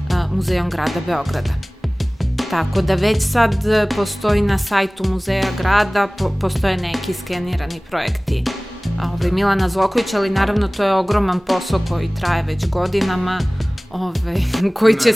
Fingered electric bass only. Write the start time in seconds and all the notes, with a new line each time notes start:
0.11 G1
1.26 F#1
2.01 muted fingered electric bass stroke
2.22 B1
2.62 G1
2.76 D2
3.15 G1
4.30 F#1
5.05 muted fingered electric bass stroke
5.28 B1
6.20 G1
7.34 F#1
8.09 muted fingered electric bass stroke
8.29 B1
8.85 A1
10.37 B1
11.71 A1
11.89 G#1
12.27 G1
13.41 F#1
14.16 muted fingered electric bass stroke
14.37 B1
14.55 muted fingered electric bass stroke